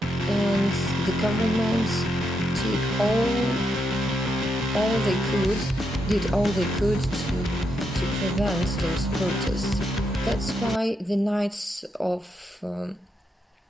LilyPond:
<<
  \new Staff \with { instrumentName = "Distorted electric guitar" } { \clef bass \time 4/4 \key c \minor \tempo 4 = 178 <f, c f>8 <f, c f>8 <f, c f>8 <f, c f>8 <f, c f>8 <f, c f>8 <f, c f>8 <f, c f>8 | <f, c f>8 <f, c f>8 <f, c f>8 <f, c f>8 <f, c f>8 <f, c f>8 <f, c f>8 <c g c'>8 | <c g c'>8 <c g c'>8 <c g c'>8 <c g c'>8 <c g c'>8 <c g c'>8 <c g c'>8 <c g c'>8 | <c g c'>8 <c g c'>8 <c g c'>8 <c g c'>8 <c g c'>8 <c g c'>8 <c g c'>8 <c g c'>8 |
<f, c f>8 <f, c>8 <f, c>8 <f, c>8 <f, c f>8 <f, c>8 <f, c>8 <f, c f>8 | <f, c>8 <f, c>8 <f, c>8 <f, c>8 <f, c f>8 <f, c>8 <f, c>8 <c g c'>8 | <c g c'>8 <c g>8 <c g>8 <c g>8 <c g c'>8 <c g>8 <c g>8 <c g c'>8 | <c g>8 <c g>8 <c g>8 <c g>8 <c g c'>8 <c g>8 <c g>8 <c g>8 | }
  \new Staff \with { instrumentName = "Overdriven electric guitar" } { \clef bass \time 4/4 \key c \minor <f, c f>8 <f, c f>8 <f, c f>8 <f, c f>8 <f, c f>8 <f, c f>8 <f, c f>8 <f, c f>8 | <f, c f>8 <f, c f>8 <f, c f>8 <f, c f>8 <f, c f>8 <f, c f>8 <f, c f>8 <c g c'>8 | <c g c'>8 <c g c'>8 <c g c'>8 <c g c'>8 <c g c'>8 <c g c'>8 <c g c'>8 <c g c'>8 | <c g c'>8 <c g c'>8 <c g c'>8 <c g c'>8 <c g c'>8 <c g c'>8 <c g c'>8 <c g c'>8 |
<f, c f>8 <f, c>8 <f, c>8 <f, c>8 <f, c f>8 <f, c>8 <f, c>8 <f, c f>8 | <f, c>8 <f, c>8 <f, c>8 <f, c>8 <f, c f>8 <f, c>8 <f, c>8 <c g c'>8 | <c g c'>8 <c g>8 <c g>8 <c g>8 <c g c'>8 <c g>8 <c g>8 <c g c'>8 | <c g>8 <c g>8 <c g>8 <c g>8 <c g c'>8 <c g>8 <c g>8 <c g>8 | }
  \new Staff \with { instrumentName = "Picked electric bass" } { \clef bass \time 4/4 \key c \minor f,,8 f,,8 f,,8 f,,8 f,,8 f,,8 f,,8 f,,8 | f,,8 f,,8 f,,8 f,,8 f,,8 f,,8 f,,8 c,8 | c,8 c,8 c,8 c,8 c,8 c,8 c,8 c,8 | c,8 c,8 c,8 c,8 c,8 c,8 c,8 c,8 |
r8 f,,8 f,,8 f,,8 f,,8 c,8 f,,8 f,,8 | f,,8 f,,8 f,,8 f,,8 f,,8 f,,8 d,8 c,8 | c,8 c,8 c,8 c,8 c,8 g,,8 c,8 c,8 | c,8 c,8 c,8 c,8 c,8 c,8 c,8 c,8 | }
  \new DrumStaff \with { instrumentName = "Drums" } \drummode { \time 4/4 r4 r4 r4 r4 | r4 r4 r4 r4 | r4 r4 r4 r4 | r4 r4 r4 r4 |
<cymc bd>8. bd16 <hho sn>8 bd8 <hho bd>8 bd8 <hho sn>4 | <hho bd>8. bd16 <hho sn>8 bd8 <hho bd>8 bd8 <hho sn>8 bd8 | hho8. bd16 <hho sn>8 bd8 <hho bd>8 bd8 <hho sn>4 | <hho bd>8. bd16 <hho sn>8 bd8 <hho bd>8 bd8 <hho sn>8 sn8 | }
>>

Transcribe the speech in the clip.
and the government took all all they could, did all they could to to prevent those protests. That's why the nights of um,